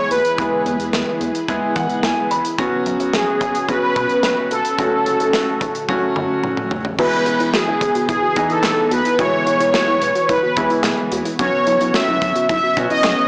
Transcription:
Already playing: E3 G#3 B3 E4 G#4 B4
0.11 D#2 B4, closed hi-hat
0.25 closed hi-hat
0.38 E2 G#3 B3 E4 G#4, kick, closed hi-hat
0.66 E2, closed hi-hat
0.80 E2, closed hi-hat
0.93 E2, snare, closed hi-hat
1.21 E2, closed hi-hat
1.35 closed hi-hat
1.48 E2 G#3 B3 E4 G#4, kick, closed hi-hat
1.76 E3 F#5, kick, closed hi-hat
1.89 closed hi-hat
2.03 E2 G#5, snare, closed hi-hat
2.31 A1 B5, closed hi-hat
2.45 closed hi-hat
2.58 B1 F#3 B3 C#4 F#4, kick, closed hi-hat
2.86 B1, closed hi-hat
3.00 B1, closed hi-hat
3.13 B1 G#4, snare, closed hi-hat
3.41 B1, kick, closed hi-hat
3.55 closed hi-hat
3.68 B1 F#3 B3 C#4 F#4 B4, kick, closed hi-hat
3.96 B2, kick, closed hi-hat
4.09 closed hi-hat
4.23 B1, snare, closed hi-hat
4.51 E1 A4, closed hi-hat
4.65 closed hi-hat
4.78 F#1 F#3 A3 C#4 F#4, kick, closed hi-hat
5.06 F#1, closed hi-hat
5.20 F#1, closed hi-hat
5.33 F#1, snare, closed hi-hat
5.61 F#1, kick, closed hi-hat
5.75 closed hi-hat
5.89 F#1 F#3 A3 C#4 F#4, kick, high tom
6.16 F#2, mid tom
6.44 F#1, mid tom
6.57 mid tom
6.71 F#1, floor tom
6.85 floor tom
6.98 E1 E3 G#3 B3 E4 F#4 B4 G#5, kick, crash
7.26 E1 E4, closed hi-hat
7.40 E1 E4, closed hi-hat
7.54 F#4 G#4, snare, closed hi-hat
7.67 E1 E4
7.81 E1, kick, closed hi-hat
7.95 F#4, closed hi-hat
8.09 E1 E4 G#4, kick, closed hi-hat
8.22 F#4
8.36 E2 E3 B3 D#4, kick, closed hi-hat
8.50 E4 A4, closed hi-hat
8.64 E1 G#4, snare, clap, closed hi-hat
8.91 E2 F#4 B4, closed hi-hat
9.05 E4, closed hi-hat
9.19 E1 E3 G#3 B3 E4 F#4 C#5, kick, closed hi-hat
9.46 E1 E4, closed hi-hat
9.60 E1 E4, closed hi-hat
9.74 F#4, snare, closed hi-hat
9.88 E1 E4
10.02 E1, closed hi-hat
10.15 F#4, closed hi-hat
10.29 E1 E4 B4, kick, closed hi-hat
10.43 F#4
10.57 E2 E3 G#3 B3 E4, kick, closed hi-hat
10.70 E4, closed hi-hat
10.84 E1 G#4, snare, clap, closed hi-hat
11.12 E2 F#4, closed hi-hat
11.25 E4, closed hi-hat
11.39 B1 F#3 B3 C#4 F#4 C#5, kick, closed hi-hat
11.67 B1 E4, closed hi-hat
11.81 B1 E4, closed hi-hat
11.94 F#4 E5, snare, closed hi-hat
12.08 B1 E4
12.22 B1, kick, closed hi-hat
12.36 F#4, closed hi-hat
12.49 B1 E4 E5, kick, closed hi-hat
12.63 F#4
12.77 B2 F#3 B3 C#4 F#4, kick, closed hi-hat
12.90 E4 D#5, closed hi-hat
13.04 B1 G#4, snare, clap, closed hi-hat

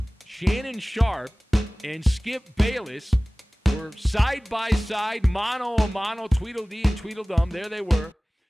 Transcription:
0.07 closed hi-hat
0.21 closed hi-hat
0.34 closed hi-hat
0.47 kick, snare, closed hi-hat
0.60 closed hi-hat
0.74 closed hi-hat
0.87 closed hi-hat
1.00 kick, closed hi-hat
1.14 closed hi-hat
1.27 closed hi-hat
1.40 closed hi-hat
1.53 kick, snare, closed hi-hat
1.67 closed hi-hat
1.80 closed hi-hat
1.93 closed hi-hat
2.06 kick, closed hi-hat
2.20 closed hi-hat
2.33 closed hi-hat
2.46 closed hi-hat
2.60 kick, snare, closed hi-hat
2.73 closed hi-hat
2.86 closed hi-hat
2.99 closed hi-hat
3.13 kick, closed hi-hat
3.26 closed hi-hat
3.39 closed hi-hat
3.53 closed hi-hat
3.66 kick, snare, closed hi-hat
3.79 closed hi-hat
3.92 closed hi-hat
4.05 kick, closed hi-hat
4.19 kick, closed hi-hat
4.32 closed hi-hat
4.46 closed hi-hat
4.59 closed hi-hat
4.72 kick, snare, closed hi-hat
4.85 closed hi-hat
4.99 closed hi-hat
5.12 closed hi-hat
5.24 kick, closed hi-hat
5.39 closed hi-hat
5.52 closed hi-hat
5.65 closed hi-hat
5.78 kick, snare, closed hi-hat
5.92 closed hi-hat
6.05 closed hi-hat
6.18 closed hi-hat
6.31 kick, closed hi-hat
6.45 closed hi-hat
6.58 closed hi-hat
6.71 closed hi-hat
6.84 kick, snare, closed hi-hat
6.98 closed hi-hat
7.11 closed hi-hat
7.24 closed hi-hat
7.38 kick, closed hi-hat
7.51 snare, closed hi-hat
7.64 closed hi-hat
7.77 closed hi-hat
7.91 kick, snare, closed hi-hat
8.04 closed hi-hat

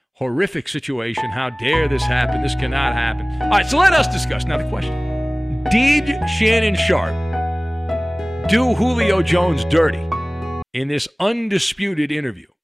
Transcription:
1.17 A5
1.73 B1 B2 B5
2.02 G#5
2.22 E5
2.29 D#4 F#5
2.58 D#3 F#4
2.85 G#5
3.41 F#2 D#4 F#5
3.71 F#4
3.90 E5
3.97 B1 B2 F#5
4.54 D#4 D#5
4.82 D#3 F#4
5.66 F#2 D#4 F#5
5.96 F#4
6.21 E2 G#5
6.51 E5
6.78 B3 E5
7.06 E3 G#4
7.33 F#5
7.89 B2 B3 E5
8.19 G#4
8.44 E2 E5
9.01 B3 C#5
9.28 E3 G#4
10.12 B2 B3 C#6
10.42 G#4

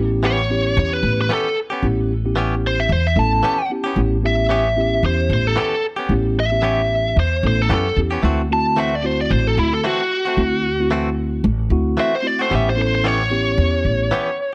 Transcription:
Already playing: A1 B3 C#4 E4 G4
0.23 E3 B3 C#4 G4 C#5
0.50 B3 C#4 E4 G4
0.77 E2 C#5
0.93 B4
1.03 A1
1.21 B4
1.29 E3 B3 C#4 G4
1.33 A4
1.70 B3 C#4 G4
1.82 A1 B3 C#4 E4 G4
2.24 B3 C#4 E4 G4
2.36 E3 B3 C#4 G4
2.67 C5
2.80 E5
2.89 E2 C5
3.07 E5
3.16 A1 B3 C#4 E4 A4 A5
3.43 E3 B3 C#4 G4
3.70 B3 C#4 E4 G4
3.84 B3 C#4 G4
3.96 A1 B3 C#4 E4 G4
4.23 B3 C#4 E4 G4 E5
4.49 E3 B3 C#4 G4
4.77 B3 C#4 E4 G4
5.03 E2 C5
5.30 A1 C5
5.47 A4
5.56 E3 B3 C#4 G4 A4
5.96 B3 C#4 G4
6.09 A1 B3 C#4 E4 G4
6.40 E5
6.51 B3 C#4 E4 G4
6.62 E3 B3 C#4 G4
7.16 E2 C5
7.43 A1 B3 C#4 E4 A4
7.47 C5
7.62 A4
7.69 F#2 E3 B3 C#4 G4
7.74 A4
7.97 E2 B3 C#4 E4 G4
8.11 B3 C#4 G4
8.22 D2 E3 A3 C4 E4 F#4
8.50 A3 C4 E4 F#4 A5
8.76 E3 A3 C4 F#4 E5
8.95 D5
9.02 A3 C4 E4 F#4 C5
9.21 D5
9.31 A1 C5
9.47 A4
9.57 D2 E4
9.73 A4
9.84 E3 A3 C4 F#4
10.25 A3 C4 F#4
10.37 D2 A3 C4 E4 F#4
10.79 A3 C4 E4 F#4
10.91 E3 A3 C4 F#4
11.44 A1
11.70 D2 A3 C4 E4 F#4
11.97 E3 A3 C4 F#4 E5
12.15 C5
12.23 A3 C4 E4 F#4
12.27 D5
12.39 A3 C4 F#4 C5
12.49 A1 E3 B3 C#4 E4 G4
12.55 E5
12.70 C5
12.76 B3 C#4 E4 A4
12.81 C5
12.95 C5
13.04 E3 B3 C#4 G4 C#5
13.31 B3 C#4 E4 G4
13.58 E2
13.85 A1
14.11 E3 B3 C#4 G4

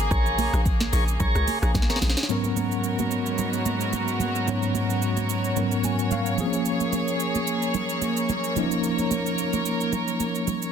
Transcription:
Already playing: C#3 A#3 G#4
0.11 A#1 G#4 A#4 C#5, kick, shaker
0.26 shaker
0.38 open hi-hat, high conga, shaker
0.53 A#1, cross-stick, shaker
0.66 kick, shaker
0.80 snare, high conga, shaker
0.92 A#1 G#4 A#4 C#5, open hi-hat, shaker
1.08 shaker
1.19 A#1 G#4 A#4 C#5, kick, low conga, shaker
1.35 C#2, cross-stick, shaker
1.48 open hi-hat, high conga, shaker
1.62 A#1 G#4 A#4 C#5, cross-stick, shaker
1.75 A#1, kick, snare, high conga, low conga, shaker
1.82 snare
1.89 G#4 A#4 C#5, snare, shaker
1.96 snare
2.02 A#1, snare, open hi-hat, high conga, low conga, shaker
2.10 snare
2.17 snare, shaker
2.23 snare
2.29 G#2 F#3 B3 C#4 F#4 A#4 C#5, shaker
2.44 high conga, shaker
2.56 high conga, shaker
2.71 shaker
2.84 shaker
2.99 high conga, shaker
3.11 shaker
3.26 shaker
3.38 low conga, shaker
3.53 shaker
3.66 high conga, shaker
3.81 shaker
3.93 high conga, low conga, shaker
4.08 shaker
4.20 high conga, low conga, shaker
4.35 shaker
4.47 G#2 F#3 B3 C#4 C#5, shaker
4.62 high conga, shaker
4.75 high conga, shaker
4.90 shaker
5.02 shaker
5.17 high conga, shaker
5.29 shaker
5.44 shaker
5.56 G#2 F#3 B3 C#4 A#4, low conga, shaker
5.71 shaker
5.84 G#5, high conga, shaker
5.99 shaker
6.11 F5, high conga, low conga, shaker
6.26 shaker
6.38 F3 A#3 C4 G#4, high conga, low conga, shaker
6.46 C#4
6.53 shaker
6.65 shaker
6.80 high conga, shaker
6.93 high conga, shaker
7.08 shaker
7.20 shaker
7.35 high conga, shaker
7.47 shaker
7.62 shaker
7.74 low conga, shaker
7.89 shaker
8.02 high conga, shaker
8.17 shaker
8.29 high conga, low conga, shaker
8.44 shaker
8.56 F3 A#3 C#4 D#4 A#4, high conga, low conga, shaker
8.71 shaker
8.84 shaker
8.98 high conga, shaker
9.11 high conga, shaker
9.26 shaker
9.38 shaker
9.53 high conga, shaker
9.66 shaker
9.81 shaker
9.93 low conga, shaker
10.08 shaker
10.20 high conga, shaker
10.35 shaker
10.47 high conga, low conga, shaker
10.62 shaker

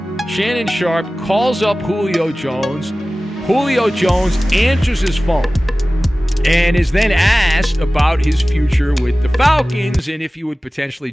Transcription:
Already playing: F#2 E3 G#3 A#3 C#4 E4 F#4 E5
0.19 A#3 G#5, riser
0.43 D#4
0.68 A#3 F#5
1.41 D#4
1.65 D#4
2.14 A#3 D#5
2.38 D#4
2.63 A#3 C#5
3.36 D#4
3.60 D#4
4.09 E1 E3 D#4 F#4 G#4, kick, closed hi-hat, downlifter
4.33 closed hi-hat
4.42 closed hi-hat
4.50 closed hi-hat
4.58 E2, closed hi-hat
4.82 E1, kick
5.06 finger snap, closed hi-hat
5.44 cross-stick
5.55 E1, kick, closed hi-hat
5.69 cross-stick
5.80 closed hi-hat
6.04 E1, kick, closed hi-hat
6.29 closed hi-hat
6.37 closed hi-hat
6.45 closed hi-hat
6.53 closed hi-hat
6.77 E1, kick
7.02 finger snap, closed hi-hat
7.14 G#2
7.26 E1, kick
7.50 closed hi-hat
7.64 cross-stick
7.75 closed hi-hat
7.99 B1 B3 D#5, kick, closed hi-hat
8.24 closed hi-hat
8.32 closed hi-hat
8.40 closed hi-hat
8.48 closed hi-hat
8.72 B1, kick
8.97 finger snap, closed hi-hat
9.34 cross-stick
9.46 B2, kick, closed hi-hat
9.59 cross-stick
9.70 closed hi-hat
9.94 B1, kick, closed hi-hat

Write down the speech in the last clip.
Shannon Sharpe calls up Julio Jones. Julio Jones answers his phone and is then asked about his future with the Falcons and if he would potentially